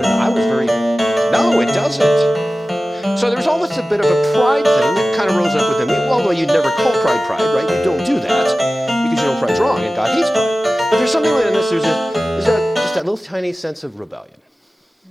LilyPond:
<<
  \new Staff \with { instrumentName = "Harpsichord" } { \time 6/8 \key d \minor \tempo 4. = 66 e''4 d''8 cis''16 d''16 e''16 f''16 e''8 | d''4. r4. | a'4 d''16 bes'16 cis''8 d''16 f''16 e''8 | f''4 d''16 bes'16 c''16 a'16 bes'8 a'8 |
c''4 f''16 d''16 e''8 f''8 g''8 | a''4 f''16 d''16 e''8 d''16 bes'16 c''8 | e'4 a'8 gis'8 a'8 b'8 | }
  \new Staff \with { instrumentName = "Harpsichord" } { \time 6/8 \key d \minor << { bes4. a4. | a2. | r2. | r2. |
r2. | r2. | r2. | } \\ { g,8 a,8 bes,8 a,8 bes,8 cis8 | d8 e8 f8 g8 f8 e8 | d8 a8 <a d'>8 a,8 g8 <a e'>8 | d,8 f8 d'8 a8 f'8 a8 |
f,8 f8 <a c'>8 c8 bes8 <bes c'>8 | f,8 f8 c'8 a8 f'8 a8 | a,8 a8 <a c'>8 e,8 e8 <b d'>8 | } >> }
>>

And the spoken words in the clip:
And I was very, no, it doesn't. So there was almost a bit of a pride thing that kind of rose up within me. Well, well, you'd never call pride pride, right? You don't do that because you know pride's wrong and God hates pride. But there's something within us, there's a, is there just that little tiny sense of rebellion.